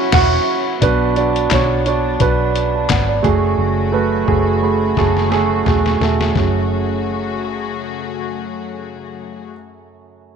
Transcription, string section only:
Already playing: F#3 C#4 E4
0.81 F#3 B3 D4
3.24 C#3 A3 F#4
6.35 C#3 F#3 A3 F#4 G#4

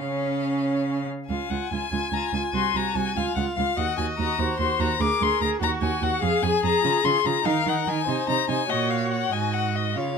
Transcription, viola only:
0.00 C#4
1.29 F4
1.50 F4
1.71 F4
1.92 F4
2.13 F4
2.34 F4
2.54 F#4
2.75 F#4
2.96 F#4
3.16 F4
3.37 F4
3.58 F4
3.78 F#4
3.98 F#4
4.19 F#4
4.39 F#4
4.59 F#4
4.80 F#4
5.01 G#4
5.21 G#4
5.41 G#4
5.61 F#4
5.82 F#4
6.02 F#4
6.22 G#4
6.43 G#4
6.63 G#4
6.83 F4
7.04 F4
7.24 F4
7.44 D#4
7.66 D#4
7.87 D#4
8.07 D#4
8.28 D#4
8.48 D#4
8.70 F#4
9.33 F#4
9.96 F4

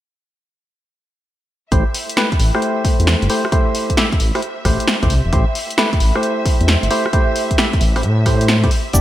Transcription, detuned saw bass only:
1.72 A1
2.40 A1
3.00 E2
3.22 G1
4.20 A1
4.65 A1
5.03 A1
5.10 C2
5.25 E1
5.33 A1
6.00 A1
6.61 E2
6.83 G1
7.81 A1
8.03 A2
8.94 E1

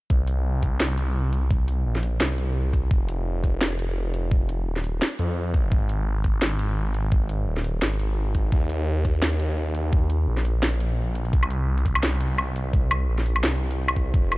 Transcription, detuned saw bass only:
0.10 C2
0.80 C2
1.86 A#1
2.21 C2
2.91 F1
3.62 F1
4.67 D#1
5.19 F2
5.72 G#1
6.42 G#1
7.47 D#1
7.82 G#1
8.52 D#2
9.23 D#2
10.28 A#1
10.63 A#1
11.33 C2
12.03 C2
13.09 A#1
13.44 C2
14.14 F1

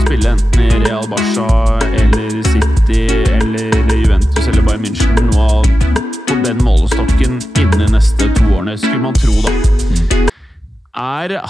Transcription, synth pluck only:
0.53 E4 F#4
0.70 G#3 E4 G#4
1.17 G#3 E4 F#4
1.81 C#4 F#4
1.97 A3 C#4 F#4
2.44 A3 C#4 F#4
3.08 C#4 F#4
3.25 A3 C#4 F#4
3.72 A3 C#4 F#4
4.36 C#4 E4
4.53 B3 C#4 E4
5.00 B3 C#4 E4
5.64 C#4 E4
5.80 B3 C#4 E4
6.27 B3 C#4 F#4
6.91 C#4 E4
7.08 A3 C#4 E4
7.55 A3 C#4 E4
8.19 C#4 D#4
8.36 A3 C#4 E4
8.83 A3 C#4 E4
9.47 B3 E4 F#4 G#4
10.10 B3 E4 F#4 G#4

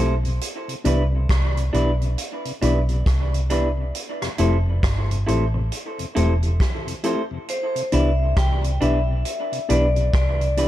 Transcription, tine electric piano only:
Already playing: A3 C4 E4 G4
0.84 B3 D4 E4 G4
1.73 B3 D4 E4 G4
2.62 B3 D4 E4 G4
2.89 E4 G4
3.50 B3 D4 E4 G4
4.39 A3 C4 E4 G4
5.27 A3 C4 E4 G4
6.16 A3 C4 E4 G4
6.43 E4 G4
7.04 A3 C4 E4 G4
7.92 B3 D4 E4 G4
8.81 B3 D4 E4 G4
9.69 B3 D4 E4 G4
9.96 E4 G4
10.57 B3 D4 E4 G4

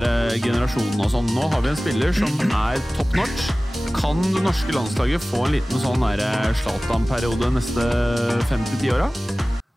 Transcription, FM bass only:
0.05 G#1
0.30 G#2
0.44 G#2
0.54 G#1
0.79 G#2
0.93 G#2
1.03 G1
1.28 G2
1.42 G2
1.52 G1
1.77 G2
1.91 G2
2.02 C2
2.27 C3
2.40 C3
2.51 C2
2.76 D#1
2.89 D#1
3.00 D#2
3.25 D#1
3.38 D#1
3.49 D#2
3.74 D#1
3.88 D#1
3.98 G#1
4.23 G#2
4.37 G#2
4.48 G#1
4.72 G#2
4.86 G#2
4.97 G1
5.21 G2
5.35 G2
5.46 G1
5.70 G2
5.84 G2
5.95 C2
6.20 C3
6.33 C3
6.44 C2
6.69 D#1
6.83 D#1
6.93 D#2
7.18 D#1
7.32 D#1
7.43 D#2
7.68 D#1
7.81 D#1
7.92 G#1
8.17 G#2
8.31 G#2
8.41 G#1
8.66 G#2
8.79 G#2
8.90 G1
9.15 G2
9.29 G2
9.39 G1

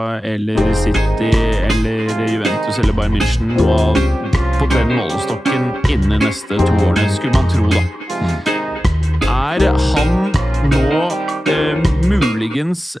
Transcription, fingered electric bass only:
0.58 F1
0.96 G#1
1.33 G1
2.83 F1
3.22 A#1
3.59 D#2
3.97 C#2
4.34 C2
5.85 C#2
6.59 F2
6.96 G2
7.34 F2
8.85 D#2
9.22 G1
9.60 C2
9.97 A#1
10.35 A#1
11.85 C2

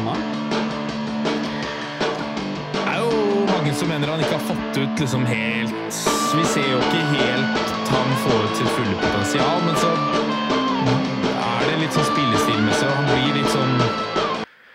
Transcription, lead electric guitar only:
6.06 D5
6.46 E5
6.81 F#5
7.18 F#5
7.57 E5
7.75 C#5
8.09 C#5
8.99 F#5
9.35 E5
9.73 D5
10.10 D5
10.29 C5
11.95 D5
12.53 F#5
13.06 F#5
13.26 E5

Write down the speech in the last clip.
han, da? Det er jo mange som mener han ikke har fått ut liksom helt Vi ser jo ikke helt han få ut sitt fulle potensial, men så er det litt sånn spillestilmessig, og han blir litt sånn